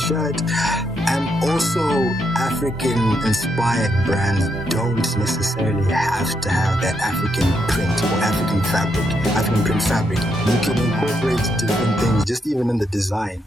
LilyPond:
<<
  \new Staff \with { instrumentName = "Lead electric guitar" } { \time 4/4 \key a \dorian \tempo 4 = 98 r4. a'16 a'8 d''16 e''8 a''8 e''8 | r8 a'16 b'16 e''16 a''16 g''2 r8 | r2 r8 a''16 e''16 g''16 a''16 e''16 g''16 | a''16 e''16 g''8 e''2. |
r8 g''16 d''16 g''16 g''16 d''16 g''16 g''16 d''16 g''8 e''4 | }
  \new Staff \with { instrumentName = "Tonewheel organ" } { \time 4/4 \key a \dorian <a e' c''>1 | <g e' b'>1 | <e' g' b'>1 | <a e' c''>1 |
<a c' e'>1 | }
  \new Staff \with { instrumentName = "Overdriven electric guitar" } { \clef bass \time 4/4 \key a \dorian <a, e>8 <a, e>8 <a, fis>8 <a, e>8 <a, e>8 <a, e>8 <a, fis>8 <a, e>8 | <e, b,>8 <e, b,>8 <e, cis>8 <e, b,>8 <e, b,>8 <e, b,>8 <e, cis>8 <e, b,>8 | <e, b,>8 <e, b,>8 <e, cis>8 <e, b,>8 <e, b,>8 <e, b,>8 <e, cis>8 <e, b,>8 | <a, e>8 <a, e>8 <a, fis>8 <a, e>8 <a, e>8 <a, e>8 <a, fis>8 <a, e>8 |
<a, e>8 <a, e>8 <a, fis>8 <a, e>8 <a, e>8 <a, e>8 <a, fis>8 <a, e>8 | }
  \new Staff \with { instrumentName = "Picked electric bass" } { \clef bass \time 4/4 \key a \dorian r1 | r1 | r1 | a,,8 r16 a,,8 a,8. fis,,8 c,8. a,,8 a,16~ |
a,16 r16 a,,8 a,,8 r16 a,8 a,,8. a,,16 r16 c,8 | }
  \new DrumStaff \with { instrumentName = "Drums" } \drummode { \time 4/4 r4 r4 r4 r4 | r4 r4 r4 r4 | r4 r4 r4 r4 | <hh bd>8 <hh bd>16 sn16 <hh sn>8 <hh bd>8 hh8 <hh bd>8 <hh sn>8 hh8 |
<hh bd>8 <hh bd>16 sn16 <hh sn>8 <hh bd>8 hh8 <hh bd>8 <hh sn>8 hh8 | }
>>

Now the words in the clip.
shirt. And also, African inspired brands don't necessarily have to have that African print or African fabric, African print fabric. You can incorporate different things just even in the design.